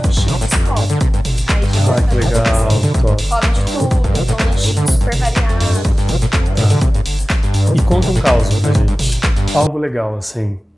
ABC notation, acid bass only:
X:1
M:4/4
L:1/16
Q:"Swing 16ths" 1/4=124
K:Gm
V:1 name="Acid bass" clef=bass
G,, G,, G, A,, F,, G,, B,, D, C, G,, z3 G,,2 G, | G,, G,, G, A,, F,, G,, B,, D, C, G,, z3 G,,2 G, | G,, G,, G, A,, F,, G,, B,, D, C, G,, z2 G,, F,,2 G,, | G,, G,, G, A,, F,, G,, B,, D, C, G,, z3 G,,2 G, |
G,, G,, G, A,, F,, G,, B,, D, C, G,, z3 G,,2 G, |]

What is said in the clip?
lanchinho de escola. Aí já vai Ah, tá que legal. assim, Top. come de tudo, então lanchinho super variado. Tá. E conta um caos pra gente. Algo legal, assim.